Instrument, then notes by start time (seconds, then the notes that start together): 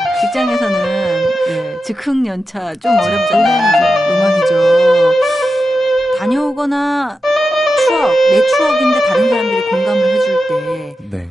kamancheh
0.05 F5
0.36 D#5
0.49 D5
0.84 C5
2.85 F5
2.98 D#5
3.33 F5
3.45 G5
3.61 A5
3.73 F5
3.82 D#5 F5
3.96 D5
4.42 C5
5.22 D5
5.42 C5
7.24 D5
7.36 D#5
7.54 D#5
7.67 D5
7.78 C5
7.89 A#4
8.03 C5
8.53 D5
8.70 D#5
8.93 D5
9.14 C5
9.32 A#4
9.73 C5